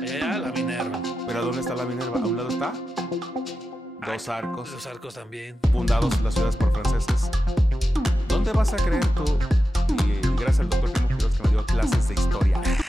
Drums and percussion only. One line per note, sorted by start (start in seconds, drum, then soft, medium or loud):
0.07 shekere medium
0.21 mid tom medium
0.21 percussion blips medium
0.21 claves medium
0.21 shekere soft
0.32 shekere soft
0.46 shekere soft
0.56 shekere medium
0.70 shekere soft
0.80 percussion blips medium
0.80 shekere soft
0.94 percussion blips medium
0.94 shekere soft
1.04 shekere medium
1.19 shekere soft
1.29 shekere soft
1.42 percussion blips medium
1.42 shekere soft
1.53 shekere medium
1.66 claves medium
1.66 shekere soft
1.77 shekere medium
1.90 shekere soft
2.01 percussion blips medium
2.01 shekere medium
2.15 mid tom medium
2.15 shekere soft
2.25 shekere soft
2.39 shekere soft
2.50 shekere medium
2.63 percussion blips medium
2.63 shekere soft
2.74 shekere soft
2.87 shekere soft
2.97 percussion blips medium
2.97 claves medium
2.97 shekere medium
3.12 shekere soft
3.22 percussion blips medium
3.22 shekere soft
3.36 shekere soft
3.46 shekere medium
3.60 shekere soft
5.64 kick loud
5.64 shekere medium
5.79 shekere soft
5.88 closed hi-hat loud
5.88 claves medium
5.88 shekere medium
6.02 closed hi-hat soft
6.02 mid tom medium
6.02 shekere soft
6.12 kick loud
6.12 clap loud
6.12 percussion blips medium
6.12 shekere medium
6.26 shekere soft
6.36 closed hi-hat loud
6.36 shekere loud
6.51 shekere soft
6.61 kick loud
6.61 claves medium
6.61 shekere medium
6.74 percussion blips medium
6.74 shekere soft
6.85 closed hi-hat medium
6.85 percussion blips medium
6.85 shekere medium
6.99 shekere soft
7.09 kick loud
7.09 clap medium
7.09 shekere soft
7.23 shekere soft
7.33 closed hi-hat medium
7.33 percussion blips medium
7.33 claves medium
7.33 shekere medium
7.48 shekere soft
7.57 kick loud
7.57 shekere medium
7.71 shekere soft
7.81 closed hi-hat loud
7.81 shekere loud
7.95 closed hi-hat soft
7.95 mid tom medium
7.95 percussion blips medium
7.95 shekere soft
8.06 kick loud
8.06 clap loud
8.06 claves medium
8.06 shekere soft
8.19 shekere soft
8.30 closed hi-hat loud
8.30 shekere loud
8.44 shekere soft
8.54 kick loud
8.54 percussion blips medium
8.54 shekere soft
8.68 percussion blips medium
8.68 shekere soft
8.78 closed hi-hat loud
8.78 claves medium
8.78 shekere loud
8.92 mid tom medium
8.92 shekere soft
9.02 kick loud
9.02 clap medium
9.02 shekere medium
9.17 percussion blips medium
9.17 shekere soft
9.26 closed hi-hat medium
9.26 shekere medium
9.41 shekere soft
9.51 kick loud
9.51 claves medium
9.51 shekere medium
9.65 shekere soft
9.75 closed hi-hat loud
9.75 percussion blips medium
9.75 shekere medium
9.89 closed hi-hat soft
9.89 mid tom medium
9.89 shekere soft
9.99 kick loud
9.99 clap loud
9.99 shekere medium
10.13 shekere soft
10.23 closed hi-hat medium
10.23 claves medium
10.23 shekere medium
10.37 percussion blips medium
10.37 shekere soft
10.48 kick loud
10.48 shekere medium
10.62 shekere soft
10.72 closed hi-hat loud
10.72 percussion blips medium
10.72 shekere medium
10.86 shekere soft
10.96 kick loud
10.96 clap medium
10.96 percussion blips medium
10.96 claves medium
10.96 shekere medium
11.11 shekere soft
11.20 closed hi-hat loud
11.20 shekere loud
11.34 shekere soft
11.44 kick loud
11.44 shekere medium
11.58 percussion blips medium
11.58 shekere soft
11.68 closed hi-hat loud
11.68 claves medium
11.68 shekere medium
11.82 closed hi-hat soft
11.82 mid tom medium
11.82 shekere soft
11.92 kick loud
11.92 clap medium
11.92 shekere medium
12.07 shekere soft
12.17 closed hi-hat loud
12.17 percussion blips medium
12.17 shekere medium
12.31 shekere soft
12.41 kick loud
12.41 claves medium
12.41 shekere medium
12.55 percussion blips medium
12.55 shekere soft
12.65 closed hi-hat loud
12.65 shekere medium